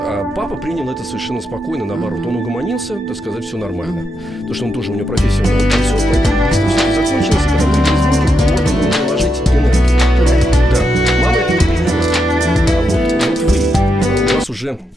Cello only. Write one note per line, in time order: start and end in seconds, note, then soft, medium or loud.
0.00 0.58 D4 loud
5.17 5.46 G3 loud
5.44 5.98 B3 loud
5.98 6.27 E4 loud
6.25 6.53 D4 loud
6.52 7.34 E4 loud
7.32 7.60 D4 loud
7.59 8.39 C4 loud
8.39 8.68 B3 medium
8.67 9.20 A3 medium
9.46 9.74 A3 loud
9.72 10.27 B3 loud
10.26 10.54 E4 loud
10.53 10.78 D4 loud
10.78 11.60 F#4 loud
11.59 11.85 E4 loud
11.86 12.68 D4 loud
12.67 12.93 E4 medium
12.93 13.44 B3 medium
13.75 14.03 G3 loud
14.02 14.44 B3 loud